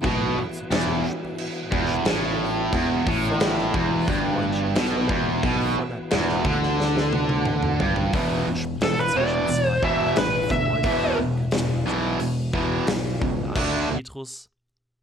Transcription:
0.00 0.35 B1 medium
0.00 8.10 E3 medium
0.00 8.11 B3 medium
0.00 8.11 F#4 medium
0.00 kick loud
0.00 crash medium
0.05 0.37 B2 loud
0.37 muted fretless electric bass stroke soft
0.37 muted distorted electric guitar stroke medium
0.37 muted overdriven electric guitar stroke medium
0.70 1.02 E1 loud
0.70 1.05 E2 medium
0.70 snare loud
0.70 crash medium
1.38 crash medium
1.72 2.04 E1 loud
1.72 2.05 E2 loud
1.72 kick loud
2.04 2.69 A1 medium
2.04 2.73 A2 loud
2.04 snare loud
2.04 crash medium
2.73 3.05 E1 loud
2.73 3.07 E2 loud
2.73 kick loud
2.73 crash medium
3.07 3.71 A1 medium
3.07 3.74 A2 loud
3.07 kick loud
3.40 snare loud
3.40 crash medium
3.58 snare soft
3.74 4.06 E1 loud
3.74 4.08 E2 loud
3.74 kick loud
4.08 4.72 G1 loud
4.08 4.75 G2 loud
4.08 kick loud
4.08 crash medium
4.75 5.07 B1 medium
4.75 5.09 B2 loud
4.75 snare loud
4.75 crash medium
5.09 5.41 E1 medium
5.09 5.43 E2 loud
5.09 kick loud
5.43 5.75 B1 loud
5.43 5.76 B2 loud
5.43 kick loud
5.43 crash medium
5.78 muted overdriven electric guitar stroke medium
5.78 muted fretless electric bass stroke soft
5.78 muted distorted electric guitar stroke medium
6.10 6.43 E1 medium
6.10 6.45 E2 medium
6.10 snare loud
6.10 crash medium
6.29 snare soft
6.44 7.76 D2 loud
6.44 7.79 D3 loud
6.44 kick loud
6.63 snare soft
6.80 snare medium
6.97 snare medium
7.13 high tom medium
7.29 high tom medium
7.46 mid tom medium
7.63 mid tom medium
7.79 8.12 G1 medium
7.79 8.13 G2 loud
7.79 floor tom loud
7.96 floor tom medium
8.13 8.43 E1 loud
8.13 8.46 E2 medium
8.13 8.46 B2 loud
8.13 8.46 E3 loud
8.13 kick loud
8.13 open hi-hat medium
8.47 8.77 E1 medium
8.47 8.78 E2 medium
8.47 8.79 B2 medium
8.81 9.11 E1 medium
8.81 9.12 E2 medium
8.81 9.13 B2 medium
8.81 8.99 A4 loud
8.81 snare loud
8.81 open hi-hat medium
9.00 9.16 B4 medium
9.15 9.45 E1 medium
9.15 9.48 E2 medium
9.15 9.48 B2 medium
9.15 9.48 E3 medium
9.15 9.67 D5 medium
9.48 9.79 E1 medium
9.48 9.80 E2 medium
9.48 9.80 B2 medium
9.48 open hi-hat medium
9.67 9.82 C5 medium
9.82 10.12 E1 medium
9.82 10.15 E2 medium
9.82 10.15 B2 loud
9.82 10.15 E3 medium
9.82 10.17 E5 loud
9.82 kick medium
10.16 10.47 A1 medium
10.16 10.48 E2 medium
10.16 10.48 B2 medium
10.16 10.50 B4 medium
10.16 snare loud
10.16 open hi-hat medium
10.50 10.80 D2 medium
10.50 10.81 E2 medium
10.50 10.82 B2 medium
10.50 11.17 E5 medium
10.50 kick medium
10.83 11.14 E1 medium
10.83 11.17 E2 loud
10.83 11.17 B2 medium
10.83 11.17 E3 loud
10.83 kick loud
10.83 open hi-hat medium
11.18 11.48 E1 medium
11.18 11.49 E2 medium
11.18 11.49 B2 medium
11.51 11.82 E1 medium
11.51 11.83 E2 medium
11.51 11.83 B2 medium
11.51 snare loud
11.51 open hi-hat medium
11.85 12.15 B1 medium
11.85 12.18 E2 medium
11.85 12.18 B2 medium
11.85 12.18 E3 loud
12.19 12.79 E1 medium
12.19 12.50 E2 medium
12.19 12.51 B2 medium
12.19 open hi-hat medium
12.53 12.85 E2 loud
12.53 12.86 B2 medium
12.53 12.86 E3 loud
12.53 kick medium
12.87 13.17 B1 medium
12.87 13.18 E2 medium
12.87 13.18 B2 medium
12.87 snare loud
12.87 open hi-hat medium
13.21 13.51 C#2 medium
13.21 13.52 E2 medium
13.21 13.52 B2 medium
13.21 kick medium
13.55 13.85 D2 loud
13.55 13.87 D3 medium
13.55 13.87 A3 loud
13.55 13.88 D4 loud
13.55 kick loud
13.55 crash loud
13.89 14.00 D2 medium
13.89 14.00 D3 medium
13.89 14.00 A3 medium

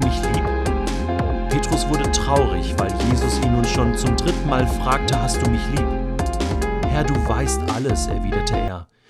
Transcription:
0.00 0.25 F1 loud
0.00 1.07 F3 medium
0.00 3.39 F4 medium
0.00 0.19 F4 loud
0.00 6.79 C5 medium
0.00 3.39 G5 medium
0.00 3.39 G#5 medium
0.00 kick loud
0.00 closed hi-hat medium
0.23 0.34 G#1 loud
0.23 1.30 G3 medium
0.23 0.63 G#4 medium
0.23 closed hi-hat medium
0.34 0.44 F1 loud
0.34 kick loud
0.34 closed hi-hat medium
0.45 0.65 C2 loud
0.45 1.49 G#3 medium
0.65 1.00 F1 loud
0.65 1.72 C4 loud
0.65 0.82 G4 medium
0.65 kick loud
0.65 closed hi-hat medium
0.87 snare loud
0.87 closed hi-hat medium
0.98 1.18 F2 loud
1.08 1.71 F3 medium
1.08 1.48 F4 medium
1.19 1.29 F2 loud
1.19 kick medium
1.30 1.63 F1 loud
1.51 2.13 G#3 medium
1.51 1.68 G#4 medium
1.51 closed hi-hat medium
1.62 1.72 E1 loud
1.72 2.03 F1 loud
1.72 2.78 F3 medium
1.72 1.89 F4 loud
1.72 closed hi-hat medium
1.94 2.34 G#4 medium
1.94 closed hi-hat medium
2.04 2.27 F1 loud
2.04 kick loud
2.04 closed hi-hat medium
2.15 3.19 G#3 medium
2.25 2.36 F2 loud
2.36 2.69 G#1 loud
2.36 3.43 C4 medium
2.36 2.53 G4 medium
2.36 kick loud
2.36 closed hi-hat medium
2.68 2.78 F2 loud
2.78 3.09 C2 loud
2.78 3.41 F3 medium
2.78 3.19 F4 medium
2.78 kick loud
2.78 cross-stick medium
2.78 closed hi-hat medium
2.89 closed hi-hat medium
3.00 3.42 G3 loud
3.00 snare loud
3.11 3.41 C2 loud
3.11 kick loud
3.21 3.42 G#3 medium
3.21 3.38 G#4 medium
3.21 open hi-hat medium
3.32 snare medium
3.42 3.73 F1 loud
3.42 4.47 F3 loud
3.42 6.79 F4 medium
3.42 3.59 F4 loud
3.42 6.80 G5 medium
3.42 6.80 G#5 medium
3.42 kick loud
3.42 closed hi-hat medium
3.63 4.70 G3 medium
3.63 4.03 G#4 medium
3.63 closed hi-hat medium
3.75 3.84 F1 loud
3.75 kick loud
3.75 closed hi-hat medium
3.85 4.05 F1 loud
3.85 4.90 G#3 medium
4.06 4.57 F1 loud
4.06 5.13 C4 loud
4.06 4.23 G4 medium
4.06 kick loud
4.06 closed hi-hat medium
4.27 snare loud
4.27 closed hi-hat medium
4.49 5.11 F3 medium
4.49 4.89 F4 medium
4.59 4.70 F1 loud
4.59 kick medium
4.70 5.04 F1 loud
4.91 5.54 G#3 medium
4.91 5.08 G#4 medium
4.91 closed hi-hat medium
5.02 5.12 C3 loud
5.13 5.35 F1 loud
5.13 6.18 F3 medium
5.13 5.29 F4 loud
5.13 closed hi-hat medium
5.34 5.44 F2 loud
5.34 5.74 G#4 medium
5.34 closed hi-hat medium
5.45 5.75 F1 loud
5.45 kick loud
5.45 closed hi-hat medium
5.55 6.60 G#3 medium
5.76 6.17 F1 loud
5.76 6.83 C4 loud
5.76 5.93 G4 medium
5.76 kick loud
5.76 closed hi-hat medium
6.19 6.42 G#1 loud
6.19 6.83 F3 medium
6.19 6.59 F4 medium
6.19 kick medium
6.19 cross-stick medium
6.19 closed hi-hat medium
6.26 closed hi-hat medium
6.33 closed hi-hat medium
6.40 6.50 F2 loud
6.40 6.83 G3 loud
6.40 snare loud
6.51 6.82 F1 loud
6.51 kick loud
6.62 6.83 G#3 medium
6.62 6.78 G#4 medium
6.62 closed hi-hat medium
6.83 7.06 F1 loud
6.83 7.00 F4 loud
6.83 kick loud
7.04 7.14 G#1 loud
7.04 7.44 G#4 medium
7.15 7.25 F1 loud
7.15 kick loud
7.26 7.59 C2 loud
7.46 7.63 G4 medium
7.58 7.68 F2 loud
7.68 snare loud
7.89 8.10 F1 loud
7.89 8.29 F4 medium
7.89 kick medium
8.11 8.44 F1 loud
8.32 8.49 G#4 medium
8.43 8.53 E1 loud
8.53 8.68 F1 loud
8.53 8.68 F4 loud

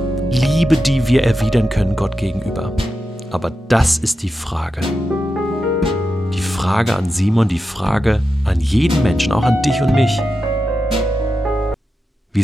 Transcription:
0.00 1.71 F#1 medium
0.00 3.77 C#3 soft
0.00 3.79 F#3 soft
0.00 2.43 G#3 soft
0.00 3.82 F4 soft
0.00 3.81 A#4 medium
0.00 0.42 C#5 medium
0.42 0.75 D#5 medium
0.72 1.43 C#5 medium
0.72 brush sweep soft
0.72 snare soft
0.72 hi-hat pedal soft
1.41 2.73 D#5 medium
1.75 2.74 A#1 medium
1.75 brush sweep soft
2.45 3.80 G#3 soft
2.45 3.80 A#3 soft
2.45 3.81 F#4 soft
2.78 3.76 A#2 medium
2.78 brush sweep soft
2.78 snare soft
2.78 hi-hat pedal soft
3.79 5.79 D#2 medium
3.79 brush sweep soft
3.79 snare soft
4.79 7.85 C#3 soft
4.79 5.48 F#3 soft
4.79 7.87 G#3 soft
4.79 brush sweep soft
4.79 snare soft
4.79 hi-hat pedal soft
4.84 7.88 F4 soft
5.10 5.46 G4 medium
5.36 5.59 G#4 medium
5.49 7.86 F#3 soft
5.49 7.87 D#4 soft
5.63 5.81 A#4 medium
5.82 7.82 F#2 medium
5.82 6.82 G#4 medium
5.82 brush sweep soft
5.82 snare soft
6.86 brush sweep soft
6.86 snare soft
6.86 hi-hat pedal medium
7.86 9.84 C#2 medium
7.86 brush sweep soft
8.84 11.74 C#3 soft
8.84 11.74 F3 soft
8.89 11.74 B3 soft
8.89 brush sweep soft
8.89 snare soft
8.89 hi-hat pedal medium
8.95 11.18 D#4 medium
9.43 9.65 F#5 medium
9.70 9.87 E5 medium
9.88 11.74 G#1 medium
9.88 brush sweep soft
9.94 10.24 F5 medium
10.18 10.53 D#5 medium
10.43 10.66 C#5 medium
10.67 10.86 C5 medium
10.91 11.25 B4 medium
10.91 brush sweep soft
10.91 snare soft
10.91 hi-hat pedal medium
11.19 11.54 D#4 soft
11.45 11.67 G#4 medium

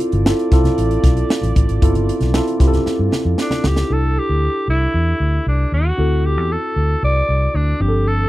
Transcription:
0.00 3.60 A3 medium
0.00 0.22 C4 medium
0.00 0.22 E4 medium
0.00 0.22 F4 medium
0.00 3.60 F4 medium
0.00 0.23 A4 medium
0.00 3.60 D5 medium
0.00 closed hi-hat medium
0.12 0.31 G1 medium
0.12 closed hi-hat soft
0.12 high conga medium
0.26 0.50 C4 medium
0.26 0.50 E4 medium
0.26 0.50 F4 medium
0.26 0.51 A4 medium
0.26 snare loud
0.39 closed hi-hat soft
0.52 0.70 C2 medium
0.52 1.49 C4 medium
0.52 1.49 E4 medium
0.52 1.50 F4 medium
0.52 1.50 A4 medium
0.52 kick loud
0.52 snare soft
0.52 closed hi-hat medium
0.64 snare soft
0.64 closed hi-hat medium
0.64 high conga medium
0.64 low conga medium
0.78 0.96 A1 medium
0.78 closed hi-hat medium
0.78 muted conga soft
0.91 closed hi-hat soft
1.03 1.21 B1 medium
1.03 kick medium
1.03 snare soft
1.03 closed hi-hat medium
1.03 muted conga soft
1.03 high conga medium
1.17 closed hi-hat soft
1.29 snare loud
1.29 muted conga soft
1.41 1.52 A1 medium
1.41 closed hi-hat medium
1.41 high conga medium
1.56 1.65 A1 medium
1.56 kick medium
1.56 closed hi-hat medium
1.56 muted conga soft
1.56 low conga medium
1.69 1.78 G#1 medium
1.69 closed hi-hat soft
1.82 2.09 G1 medium
1.82 1.88 B3 medium
1.82 2.31 E4 medium
1.82 2.31 F4 medium
1.82 2.31 A4 medium
1.82 kick medium
1.82 closed hi-hat medium
1.82 muted conga soft
1.82 low conga medium
1.88 2.33 C4 medium
1.94 closed hi-hat soft
1.94 high conga medium
2.09 closed hi-hat medium
2.20 2.39 B1 medium
2.20 snare soft
2.20 closed hi-hat soft
2.20 high conga medium
2.34 2.58 C4 medium
2.34 2.58 E4 medium
2.34 2.59 F4 medium
2.34 2.59 A4 medium
2.34 snare loud
2.48 closed hi-hat soft
2.60 2.78 C2 medium
2.60 3.57 C4 medium
2.60 3.58 E4 medium
2.60 3.58 F4 medium
2.60 2.67 G4 medium
2.60 kick medium
2.60 snare soft
2.60 closed hi-hat medium
2.60 muted conga soft
2.68 3.61 A4 loud
2.73 snare soft
2.73 closed hi-hat soft
2.73 high conga medium
2.73 low conga medium
2.86 muted fingered electric bass stroke soft
2.86 snare medium
2.86 muted conga soft
2.99 3.08 G2 medium
3.11 snare medium
3.11 muted conga soft
3.11 high conga soft
3.25 3.34 F2 medium
3.38 3.69 D4 medium
3.38 snare medium
3.38 muted conga soft
3.50 snare medium
3.50 high conga medium
3.64 3.82 C#2 medium
3.64 3.94 G4 medium
3.64 snare medium
3.64 muted conga soft
3.64 low conga medium
3.76 snare medium
3.89 4.17 C2 medium
3.89 5.94 D4 soft
3.89 5.94 E4 soft
3.89 5.95 G4 soft
3.89 5.95 A4 medium
3.89 4.20 A4 medium
4.18 4.69 G4 medium
4.29 4.47 D2 medium
4.68 4.86 C2 medium
4.68 5.43 E4 medium
4.94 5.12 E2 medium
5.20 5.38 D2 medium
5.47 5.64 C2 medium
5.47 5.71 D4 medium
5.72 5.90 D#2 medium
5.72 6.27 F#4 medium
5.97 6.37 D2 medium
5.97 7.77 C4 soft
5.97 7.77 E4 soft
5.97 7.77 F#4 soft
5.97 7.78 A4 medium
6.26 6.53 G4 medium
6.37 6.55 E2 medium
6.52 7.03 A4 medium
6.76 6.94 D2 medium
7.03 7.21 C2 medium
7.03 7.57 D5 loud
7.29 7.47 C2 medium
7.54 7.72 D2 medium
7.54 7.83 D4 medium
7.80 8.25 G1 medium
7.80 8.29 F3 soft
7.80 8.29 C4 medium
7.80 8.29 D4 medium
7.80 8.09 G4 medium
7.80 7.88 G4 soft
7.88 8.29 A4 medium
8.08 8.29 A4 medium

